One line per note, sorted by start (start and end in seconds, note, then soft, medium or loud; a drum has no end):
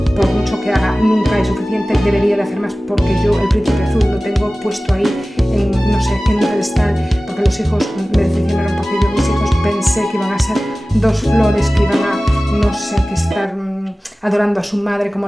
0.00 0.15 F#1 medium
0.00 0.21 B3 medium
0.00 0.22 D#4 medium
0.00 0.22 F#4 medium
0.00 0.11 A4 medium
0.00 0.11 C#5 medium
0.00 0.18 D#5 medium
0.00 0.18 D#6 loud
0.07 kick medium
0.07 closed hi-hat medium
0.18 0.46 B3 medium
0.18 0.46 D#4 loud
0.18 0.46 F#4 medium
0.18 0.45 D#5 medium
0.18 0.23 F5 medium
0.18 0.46 D#6 loud
0.22 0.47 B1 loud
0.22 0.46 F#4 medium
0.22 0.46 A4 medium
0.22 0.47 A4 medium
0.22 0.47 D#5 medium
0.22 0.76 F#5 loud
0.22 kick loud
0.22 snare loud
0.22 crash medium
0.75 0.99 B1 loud
0.75 0.98 B3 medium
0.75 0.98 D#4 medium
0.75 0.99 F#4 medium
0.75 0.99 A4 medium
0.75 0.98 D#5 medium
0.75 0.99 D#5 medium
0.75 1.61 B5 loud
0.75 0.98 D#6 medium
0.75 kick medium
0.75 snare medium
1.25 1.50 B1 loud
1.25 1.49 B3 medium
1.25 1.49 D#4 medium
1.25 1.49 F#4 medium
1.25 1.50 F#4 medium
1.25 1.50 A4 medium
1.25 1.51 A4 loud
1.25 1.49 D#5 medium
1.25 1.50 D#5 medium
1.25 1.50 D#6 medium
1.25 kick loud
1.25 snare medium
1.62 2.61 A5 loud
1.92 2.19 B1 loud
1.92 2.17 B3 loud
1.92 2.17 D#4 medium
1.92 2.18 F#4 loud
1.92 2.18 F#4 medium
1.92 2.18 A4 medium
1.92 2.19 A4 medium
1.92 2.19 B4 loud
1.92 2.19 D#5 loud
1.92 2.19 D#5 medium
1.92 2.19 D#6 medium
1.92 kick loud
1.92 crash medium
1.96 snare loud
2.95 3.39 A1 loud
2.95 3.40 B3 medium
2.95 3.41 E4 medium
2.95 3.41 F#4 medium
2.95 3.41 A4 medium
2.95 3.42 C#5 medium
2.95 kick loud
2.95 crash medium
3.00 3.31 A5 loud
3.17 closed hi-hat medium
3.32 3.49 B5 loud
3.32 closed hi-hat medium
3.51 muted fingered electric bass stroke soft
3.51 kick medium
3.51 closed hi-hat soft
3.65 4.02 C#2 medium
3.65 4.53 B3 medium
3.65 3.85 C#4 medium
3.65 4.53 E4 medium
3.65 4.53 F#4 medium
3.65 3.85 F#4 medium
3.65 4.53 A4 medium
3.65 3.85 B4 medium
3.65 4.54 D#5 medium
3.65 4.00 G#5 medium
3.65 snare loud
3.65 closed hi-hat loud
3.86 closed hi-hat medium
4.01 4.16 B1 medium
4.01 4.21 F#5 medium
4.01 kick medium
4.01 closed hi-hat medium
4.21 5.36 F#5 medium
4.21 closed hi-hat medium
4.36 kick medium
4.36 closed hi-hat medium
4.54 closed hi-hat soft
4.71 closed hi-hat medium
4.89 kick medium
4.89 closed hi-hat medium
5.04 5.22 C#4 medium
5.04 5.23 F#4 medium
5.04 5.23 B4 medium
5.04 snare loud
5.04 closed hi-hat loud
5.24 closed hi-hat medium
5.37 5.66 B1 medium
5.37 6.22 B3 medium
5.37 6.22 E4 medium
5.37 6.22 F#4 medium
5.37 6.23 A4 medium
5.37 6.23 C#5 medium
5.37 kick loud
5.37 open hi-hat medium
5.58 snare soft
5.58 closed hi-hat medium
5.73 6.14 B1 loud
5.73 6.07 A5 loud
5.73 closed hi-hat medium
5.92 closed hi-hat medium
6.08 6.43 B5 loud
6.08 closed hi-hat medium
6.26 muted fingered electric bass stroke soft
6.26 kick medium
6.26 closed hi-hat soft
6.41 7.28 B3 medium
6.41 7.29 E4 medium
6.41 6.60 E4 medium
6.41 7.29 F#4 medium
6.41 6.60 A4 medium
6.41 7.29 A4 medium
6.41 6.60 B4 medium
6.41 7.30 C#5 medium
6.41 6.76 G#5 medium
6.41 snare loud
6.41 closed hi-hat loud
6.61 closed hi-hat medium
6.76 7.04 D#2 medium
6.76 6.93 F#5 medium
6.76 kick medium
6.76 snare soft
6.76 closed hi-hat medium
6.94 8.10 F#5 medium
6.94 closed hi-hat medium
7.11 kick medium
7.11 closed hi-hat medium
7.29 closed hi-hat medium
7.46 muted fingered electric bass stroke soft
7.46 kick loud
7.46 closed hi-hat medium
7.65 7.77 D#2 medium
7.65 closed hi-hat medium
7.80 7.98 E4 medium
7.80 7.98 A4 medium
7.80 7.99 B4 medium
7.80 snare loud
7.80 closed hi-hat medium
7.98 closed hi-hat medium
8.12 8.82 E2 medium
8.12 8.97 B3 medium
8.12 8.98 E4 medium
8.12 8.98 F#4 medium
8.12 8.98 G#4 medium
8.12 8.99 C#5 loud
8.12 kick loud
8.12 open hi-hat medium
8.34 snare soft
8.34 closed hi-hat medium
8.44 8.50 G5 medium
8.49 10.87 G#4 loud
8.49 10.86 G#5 loud
8.49 8.85 G#5 loud
8.49 closed hi-hat medium
8.68 closed hi-hat medium
8.83 9.10 B5 loud
8.83 closed hi-hat medium
9.02 muted fingered electric bass stroke medium
9.02 kick medium
9.02 closed hi-hat soft
9.13 10.04 B3 medium
9.13 9.35 C#4 medium
9.13 9.19 C6 medium
9.13 closed hi-hat loud
9.17 9.45 C#2 medium
9.17 10.04 E4 medium
9.17 10.05 F#4 medium
9.17 9.36 G#4 medium
9.17 10.05 G#4 medium
9.17 9.36 B4 medium
9.17 10.05 C#5 medium
9.17 9.88 C#6 loud
9.17 snare loud
9.37 closed hi-hat medium
9.52 9.66 E2 loud
9.52 kick loud
9.52 snare soft
9.52 closed hi-hat medium
9.72 closed hi-hat soft
9.86 10.86 B5 loud
9.86 kick loud
9.86 closed hi-hat medium
10.05 closed hi-hat soft
10.22 closed hi-hat medium
10.40 kick loud
10.40 closed hi-hat medium
10.55 10.73 C#4 medium
10.55 10.74 G#4 medium
10.55 10.74 B4 medium
10.55 snare loud
10.55 closed hi-hat loud
10.75 closed hi-hat medium
10.89 11.17 G#1 medium
10.89 open hi-hat medium
11.09 closed hi-hat medium
11.22 11.52 C#2 loud
11.22 11.67 B3 medium
11.22 11.67 C#4 medium
11.22 11.68 E4 medium
11.22 11.68 G#4 medium
11.22 11.68 C#5 medium
11.22 13.45 E6 loud
11.22 closed hi-hat medium
11.26 13.45 E5 loud
11.26 11.58 G#5 loud
11.44 closed hi-hat medium
11.58 11.86 C#2 loud
11.58 closed hi-hat medium
11.62 11.95 B5 loud
11.77 kick medium
11.77 closed hi-hat medium
11.92 12.79 B3 medium
11.92 12.80 C#4 medium
11.92 12.11 E4 medium
11.92 12.80 E4 medium
11.92 12.81 G#4 medium
11.92 12.11 B4 medium
11.92 12.01 C#5 medium
11.92 12.12 D#5 medium
11.92 snare loud
11.92 closed hi-hat loud
11.96 12.64 C#6 loud
12.01 12.84 E5 medium
12.13 closed hi-hat medium
12.27 12.54 C#2 medium
12.27 kick medium
12.27 snare soft
12.27 closed hi-hat medium
12.47 closed hi-hat medium
12.63 13.45 G#5 medium
12.63 kick medium
12.63 closed hi-hat medium
12.81 closed hi-hat soft
12.97 muted fingered electric bass stroke soft
12.97 kick loud
12.97 closed hi-hat medium
13.17 13.28 E2 medium
13.17 closed hi-hat medium
13.31 13.45 E4 medium
13.31 13.45 B4 medium
13.31 13.45 D#5 medium